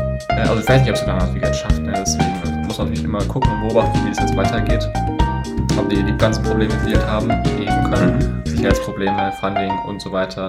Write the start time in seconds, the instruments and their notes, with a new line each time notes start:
Already playing: fingered electric bass C2, grand piano D#5
0.20 closed hi-hat
0.30 fingered electric bass C2, grand piano F5
0.45 snare, closed hi-hat
0.67 fingered electric bass C2, grand piano G5, snare, closed hi-hat
0.93 grand piano D#5, snare, closed hi-hat
1.06 fingered electric bass C2
1.20 kick, closed hi-hat
1.43 fingered electric bass C#2, grand piano D#5, closed hi-hat
1.70 fingered electric bass D#2, kick, closed hi-hat
1.94 grand piano F5, closed hi-hat
2.07 fingered electric bass D#2
2.19 grand piano G5, snare, closed hi-hat
2.44 fingered electric bass D#2, closed hi-hat
2.70 closed hi-hat
2.82 fingered electric bass D#2
2.95 snare, closed hi-hat
3.20 fingered electric bass A#1, snare, closed hi-hat
3.42 fingered electric bass G#1, clean electric guitar D#3 A#3 C4 G4, grand piano A#5, kick, closed hi-hat, high conga, low conga
3.69 tine electric piano A#3 C4 D#4 G4, closed hi-hat, low conga
3.81 fingered electric bass G#1, grand piano G#5, low conga
3.94 clean electric guitar D#3 A#3 C4 G4, tine electric piano A#3 C4 D#4 G4, snare, closed hi-hat
4.18 fingered electric bass G#1, tine electric piano A#3 C4 D#4 G4, grand piano G5, closed hi-hat
4.32 high conga
4.44 clean electric guitar D#3 A#3 C4 G4, grand piano F5, closed hi-hat, low conga
4.58 fingered electric bass G#1, low conga
4.69 grand piano D#5, kick, closed hi-hat
4.95 fingered electric bass A#1, grand piano G5, closed hi-hat
5.06 tine electric piano A#3 C4 D#4 A#4, low conga
5.19 fingered electric bass C2, clean electric guitar E3 A#3 D4 G4, grand piano A#5, kick, closed hi-hat, high conga, low conga
5.44 tine electric piano A#3 D4 E4 G4, closed hi-hat, low conga
5.57 fingered electric bass C2, low conga
5.69 clean electric guitar E3 A#3 D4 G4, tine electric piano A#3 D4 E4 G4, snare, closed hi-hat
5.94 fingered electric bass C2, clean electric guitar A#3 D4 G4, closed hi-hat
6.08 high conga
6.20 clean electric guitar E3 A#3 D4 G4, snare, closed hi-hat, low conga
6.32 fingered electric bass C2, low conga
6.44 tine electric piano A#3 D4 E4 A4 G5, clean electric guitar A#3 D4 G4, closed hi-hat
6.69 fingered electric bass C2, clean electric guitar E3 A#3 D4 G4, tine electric piano E5, closed hi-hat
6.82 tine electric piano A#3 D4 E4 G4, low conga
6.94 fingered electric bass B1, clean electric guitar D#3 A#3 C#4 F#4, grand piano C#5, kick, closed hi-hat, high conga, low conga
7.20 tine electric piano A#3 C#4 D#4 F#4, closed hi-hat, low conga
7.30 fingered electric bass B1, grand piano F5, low conga
7.44 clean electric guitar D#3 A#3 C#4 F#4, tine electric piano A#3 C#4 D#4 G#4, snare, closed hi-hat, low conga
7.67 fingered electric bass B1, clean electric guitar A#3 C#4 F#4, tine electric piano A#3 C#4, grand piano F#5, closed hi-hat
7.71 tine electric piano D#4 F#4
7.82 high conga
7.93 clean electric guitar D#3 A#3 C#4 F#4, grand piano D#5, snare, closed hi-hat, low conga
8.08 fingered electric bass B1
8.21 kick, closed hi-hat
8.46 fingered electric bass D#2, closed hi-hat
8.57 tine electric piano A#3 C#4 D#4 F#4, low conga
8.70 grand piano C5, kick, crash
9.07 grand piano G#5
9.18 grand piano G5
9.56 grand piano F5
9.70 grand piano A#5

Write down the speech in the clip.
also ich weiß nicht, ob sie damals wie jetzt schafft, ne? deswegen muss man natürlich immer gucken und beobachten, wie das jetzt weitergeht. Ob die die ganzen Probleme, die die halt haben, beheben können. Mhm. Sicherheitsprobleme, Funding und so weiter.